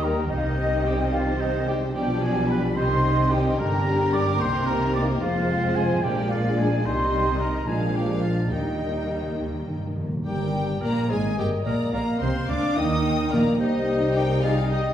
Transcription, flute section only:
0.03 0.31 A#5 medium
0.29 0.33 D#5 medium
0.36 0.44 F5 medium
0.42 0.85 D#5 medium
0.84 1.13 G5 medium
1.12 1.19 F5 medium
1.39 1.67 D#5 medium
1.66 1.72 G5 medium
1.94 2.21 G5 medium
2.23 2.50 G#5 medium
2.50 2.77 B5 medium
2.78 3.32 C6 medium
3.33 3.59 G5 medium
3.60 4.12 A#5 medium
4.14 4.40 D6 medium
4.40 4.67 C6 medium
4.66 4.93 A#5 medium
4.94 5.00 D6 medium
5.22 5.74 F5 medium
5.76 6.03 G#5 medium
6.02 6.29 G5 medium
6.30 6.57 F5 medium
6.58 6.84 G#5 medium
6.84 7.39 C6 medium
7.39 7.66 A#5 medium
7.67 7.95 G#5 medium
7.93 8.00 G5 medium
8.22 8.29 F5 medium
8.51 9.37 D#5 medium
10.26 10.78 G5 medium
10.81 11.10 A#5 medium
11.09 11.37 G#5 medium
11.39 11.45 G5 medium
11.66 11.72 A#5 medium
11.95 12.01 A#5 medium
12.22 12.28 C6 medium
12.49 12.76 D6 medium
12.77 13.32 D#6 medium
13.32 13.60 A#5 medium
13.59 14.14 D#5 medium
14.15 14.21 G5 medium
14.44 14.70 F5 medium
14.71 14.77 D#5 medium

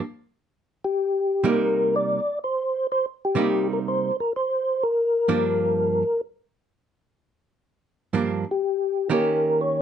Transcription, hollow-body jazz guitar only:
1.44 2.18 C3 soft
1.44 2.18 G3 medium
1.44 2.19 A#3 medium
1.44 2.19 D#4 medium
3.35 4.10 C3 medium
3.35 4.10 G3 medium
3.35 4.10 A#3 medium
3.35 4.11 D#4 medium
5.28 6.02 G2 soft
5.28 6.02 F3 medium
5.28 6.02 A#3 soft
5.28 6.02 D4 medium
8.13 8.43 G2 soft
8.13 8.43 F3 soft
8.13 8.44 A#3 medium
8.13 8.44 D4 medium
9.10 9.81 D#3 medium
9.10 9.81 A#3 medium
9.10 9.81 C#4 medium
9.10 9.81 G4 medium

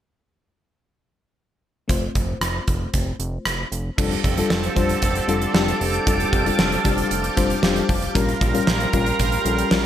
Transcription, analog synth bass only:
1.89 2.08 F1 loud
2.15 2.34 F1 medium
2.41 2.60 F1 loud
2.68 2.86 F1 medium
2.94 3.12 F1 loud
3.19 3.38 F1 loud
3.46 3.65 F1 medium
3.72 3.91 F1 medium
3.98 4.17 F1 loud
4.24 4.43 F1 loud
4.50 4.69 F1 loud
4.76 4.95 F1 loud
5.02 5.21 F1 medium
5.28 5.47 F1 loud
5.54 5.73 F1 loud
5.80 5.99 F1 loud
6.07 6.26 F1 loud
6.33 6.52 F1 loud
6.59 6.78 F1 medium
6.85 7.04 F1 loud
7.11 7.30 F1 loud
7.37 7.56 F1 loud
7.63 7.82 F1 loud
7.89 8.08 F1 medium
8.15 8.34 A#1 loud
8.41 8.60 A#1 loud
8.67 8.86 A#1 medium
8.93 9.12 A#1 loud
9.19 9.38 A#1 medium
9.45 9.64 A#1 loud
9.71 9.86 A#1 loud

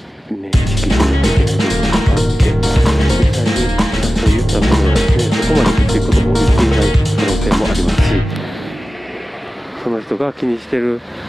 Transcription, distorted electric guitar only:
0.54 0.62 D#3 medium
0.90 0.94 G#3 medium
1.13 1.20 C#4 medium
1.24 1.36 C#4 medium
1.36 1.41 D#3 loud
1.60 2.05 A#3 loud
2.06 2.10 C#4 medium
2.40 2.48 D#3 medium
2.76 2.80 G#3 medium
2.99 3.06 C#4 medium
3.10 3.22 C#4 medium
3.23 3.27 D#3 loud
3.46 3.91 A#3 loud
3.92 3.96 C#4 medium
4.26 4.35 D#3 medium
4.62 4.66 G#3 medium
4.85 4.92 C#4 medium
4.96 5.08 C#4 medium
5.09 5.13 D#3 loud
5.32 5.77 A#3 loud
5.79 5.83 C#4 medium
6.12 6.20 D#3 medium
6.48 6.52 G#3 medium
6.71 6.78 C#4 medium
6.82 6.94 C#4 medium
6.94 6.99 D#3 loud
7.18 7.27 A#3 loud
7.65 7.69 G#3 medium
7.98 8.20 D#3 medium

